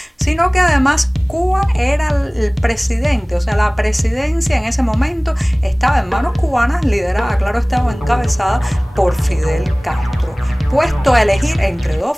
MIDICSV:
0, 0, Header, 1, 4, 480
1, 0, Start_track
1, 0, Key_signature, 2, "minor"
1, 0, Tempo, 472441
1, 215, Time_signature, 4, 2, 24, 8
1, 12199, End_track
2, 0, Start_track
2, 0, Title_t, "Acid bass"
2, 0, Program_c, 0, 38
2, 7895, Note_on_c, 0, 50, 79
2, 8022, Note_on_c, 0, 45, 96
2, 8037, Note_off_c, 0, 50, 0
2, 8085, Note_off_c, 0, 45, 0
2, 8136, Note_on_c, 0, 50, 77
2, 8264, Note_on_c, 0, 47, 74
2, 8279, Note_off_c, 0, 50, 0
2, 8325, Note_off_c, 0, 47, 0
2, 8377, Note_on_c, 0, 50, 95
2, 8446, Note_off_c, 0, 50, 0
2, 8616, Note_on_c, 0, 47, 100
2, 8720, Note_off_c, 0, 47, 0
2, 8743, Note_on_c, 0, 47, 72
2, 8836, Note_off_c, 0, 47, 0
2, 8856, Note_on_c, 0, 47, 74
2, 8925, Note_off_c, 0, 47, 0
2, 9096, Note_on_c, 0, 47, 73
2, 9166, Note_off_c, 0, 47, 0
2, 9222, Note_on_c, 0, 47, 71
2, 9260, Note_off_c, 0, 47, 0
2, 9336, Note_on_c, 0, 50, 84
2, 9462, Note_on_c, 0, 45, 98
2, 9477, Note_off_c, 0, 50, 0
2, 9524, Note_off_c, 0, 45, 0
2, 9576, Note_on_c, 0, 50, 74
2, 9702, Note_on_c, 0, 47, 75
2, 9717, Note_off_c, 0, 50, 0
2, 9764, Note_off_c, 0, 47, 0
2, 9815, Note_on_c, 0, 50, 98
2, 9885, Note_off_c, 0, 50, 0
2, 10056, Note_on_c, 0, 47, 101
2, 10160, Note_off_c, 0, 47, 0
2, 10182, Note_on_c, 0, 47, 74
2, 10276, Note_off_c, 0, 47, 0
2, 10296, Note_on_c, 0, 47, 77
2, 10365, Note_off_c, 0, 47, 0
2, 10535, Note_on_c, 0, 47, 75
2, 10605, Note_off_c, 0, 47, 0
2, 10663, Note_on_c, 0, 47, 73
2, 10700, Note_off_c, 0, 47, 0
2, 10775, Note_on_c, 0, 50, 72
2, 10900, Note_on_c, 0, 45, 102
2, 10915, Note_off_c, 0, 50, 0
2, 10964, Note_off_c, 0, 45, 0
2, 11014, Note_on_c, 0, 50, 76
2, 11142, Note_on_c, 0, 47, 75
2, 11157, Note_off_c, 0, 50, 0
2, 11204, Note_off_c, 0, 47, 0
2, 11255, Note_on_c, 0, 50, 94
2, 11325, Note_off_c, 0, 50, 0
2, 11495, Note_on_c, 0, 47, 96
2, 11600, Note_off_c, 0, 47, 0
2, 11623, Note_on_c, 0, 47, 78
2, 11716, Note_off_c, 0, 47, 0
2, 11736, Note_on_c, 0, 47, 79
2, 11805, Note_off_c, 0, 47, 0
2, 11975, Note_on_c, 0, 47, 77
2, 12045, Note_off_c, 0, 47, 0
2, 12102, Note_on_c, 0, 47, 74
2, 12139, Note_off_c, 0, 47, 0
2, 12199, End_track
3, 0, Start_track
3, 0, Title_t, "Sub bass"
3, 0, Program_c, 1, 38
3, 454, Note_on_c, 1, 35, 95
3, 651, Note_off_c, 1, 35, 0
3, 934, Note_on_c, 1, 35, 89
3, 1131, Note_off_c, 1, 35, 0
3, 1415, Note_on_c, 1, 35, 86
3, 1612, Note_off_c, 1, 35, 0
3, 1654, Note_on_c, 1, 35, 75
3, 1852, Note_off_c, 1, 35, 0
3, 1894, Note_on_c, 1, 35, 79
3, 2091, Note_off_c, 1, 35, 0
3, 2373, Note_on_c, 1, 35, 95
3, 2571, Note_off_c, 1, 35, 0
3, 2854, Note_on_c, 1, 35, 92
3, 3051, Note_off_c, 1, 35, 0
3, 3333, Note_on_c, 1, 35, 87
3, 3531, Note_off_c, 1, 35, 0
3, 3575, Note_on_c, 1, 35, 79
3, 3772, Note_off_c, 1, 35, 0
3, 3814, Note_on_c, 1, 35, 76
3, 4012, Note_off_c, 1, 35, 0
3, 4294, Note_on_c, 1, 35, 100
3, 4491, Note_off_c, 1, 35, 0
3, 4774, Note_on_c, 1, 35, 96
3, 4971, Note_off_c, 1, 35, 0
3, 5254, Note_on_c, 1, 35, 83
3, 5452, Note_off_c, 1, 35, 0
3, 5495, Note_on_c, 1, 35, 80
3, 5692, Note_off_c, 1, 35, 0
3, 5734, Note_on_c, 1, 35, 83
3, 5932, Note_off_c, 1, 35, 0
3, 6214, Note_on_c, 1, 35, 96
3, 6412, Note_off_c, 1, 35, 0
3, 6695, Note_on_c, 1, 35, 94
3, 6892, Note_off_c, 1, 35, 0
3, 7174, Note_on_c, 1, 35, 99
3, 7371, Note_off_c, 1, 35, 0
3, 7415, Note_on_c, 1, 35, 94
3, 7612, Note_off_c, 1, 35, 0
3, 7653, Note_on_c, 1, 35, 94
3, 7851, Note_off_c, 1, 35, 0
3, 8133, Note_on_c, 1, 35, 98
3, 8331, Note_off_c, 1, 35, 0
3, 8614, Note_on_c, 1, 35, 94
3, 8811, Note_off_c, 1, 35, 0
3, 9095, Note_on_c, 1, 35, 89
3, 9292, Note_off_c, 1, 35, 0
3, 9335, Note_on_c, 1, 35, 82
3, 9532, Note_off_c, 1, 35, 0
3, 9575, Note_on_c, 1, 35, 77
3, 9772, Note_off_c, 1, 35, 0
3, 10055, Note_on_c, 1, 35, 98
3, 10252, Note_off_c, 1, 35, 0
3, 10535, Note_on_c, 1, 35, 96
3, 10732, Note_off_c, 1, 35, 0
3, 11016, Note_on_c, 1, 35, 87
3, 11212, Note_off_c, 1, 35, 0
3, 11255, Note_on_c, 1, 35, 80
3, 11452, Note_off_c, 1, 35, 0
3, 11495, Note_on_c, 1, 35, 79
3, 11692, Note_off_c, 1, 35, 0
3, 11975, Note_on_c, 1, 35, 99
3, 12172, Note_off_c, 1, 35, 0
3, 12199, End_track
4, 0, Start_track
4, 0, Title_t, "Drums"
4, 215, Note_on_c, 9, 36, 120
4, 316, Note_off_c, 9, 36, 0
4, 695, Note_on_c, 9, 36, 107
4, 796, Note_off_c, 9, 36, 0
4, 1175, Note_on_c, 9, 36, 112
4, 1276, Note_off_c, 9, 36, 0
4, 1655, Note_on_c, 9, 36, 106
4, 1756, Note_off_c, 9, 36, 0
4, 1781, Note_on_c, 9, 36, 56
4, 1883, Note_off_c, 9, 36, 0
4, 2134, Note_on_c, 9, 36, 122
4, 2236, Note_off_c, 9, 36, 0
4, 2615, Note_on_c, 9, 36, 109
4, 2716, Note_off_c, 9, 36, 0
4, 3095, Note_on_c, 9, 36, 119
4, 3197, Note_off_c, 9, 36, 0
4, 3575, Note_on_c, 9, 36, 115
4, 3677, Note_off_c, 9, 36, 0
4, 4055, Note_on_c, 9, 36, 118
4, 4157, Note_off_c, 9, 36, 0
4, 4535, Note_on_c, 9, 36, 114
4, 4637, Note_off_c, 9, 36, 0
4, 5015, Note_on_c, 9, 36, 116
4, 5117, Note_off_c, 9, 36, 0
4, 5495, Note_on_c, 9, 36, 114
4, 5597, Note_off_c, 9, 36, 0
4, 5622, Note_on_c, 9, 36, 61
4, 5723, Note_off_c, 9, 36, 0
4, 5975, Note_on_c, 9, 36, 121
4, 6076, Note_off_c, 9, 36, 0
4, 6215, Note_on_c, 9, 37, 76
4, 6317, Note_off_c, 9, 37, 0
4, 6455, Note_on_c, 9, 36, 114
4, 6556, Note_off_c, 9, 36, 0
4, 6935, Note_on_c, 9, 36, 118
4, 7037, Note_off_c, 9, 36, 0
4, 7301, Note_on_c, 9, 37, 84
4, 7403, Note_off_c, 9, 37, 0
4, 7415, Note_on_c, 9, 36, 110
4, 7517, Note_off_c, 9, 36, 0
4, 7895, Note_on_c, 9, 36, 119
4, 7996, Note_off_c, 9, 36, 0
4, 8374, Note_on_c, 9, 36, 111
4, 8476, Note_off_c, 9, 36, 0
4, 8855, Note_on_c, 9, 36, 109
4, 8956, Note_off_c, 9, 36, 0
4, 9335, Note_on_c, 9, 36, 114
4, 9436, Note_off_c, 9, 36, 0
4, 9461, Note_on_c, 9, 36, 58
4, 9563, Note_off_c, 9, 36, 0
4, 9815, Note_on_c, 9, 36, 118
4, 9917, Note_off_c, 9, 36, 0
4, 10295, Note_on_c, 9, 36, 108
4, 10397, Note_off_c, 9, 36, 0
4, 10775, Note_on_c, 9, 36, 111
4, 10876, Note_off_c, 9, 36, 0
4, 11255, Note_on_c, 9, 36, 101
4, 11357, Note_off_c, 9, 36, 0
4, 11735, Note_on_c, 9, 36, 112
4, 11837, Note_off_c, 9, 36, 0
4, 12199, End_track
0, 0, End_of_file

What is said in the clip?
sino que además Cuba era el presidente, o sea, la presidencia en ese momento estaba en manos cubanas, liderada, claro, estaba encabezada por Fidel Castro. Puesto a elegir entre dos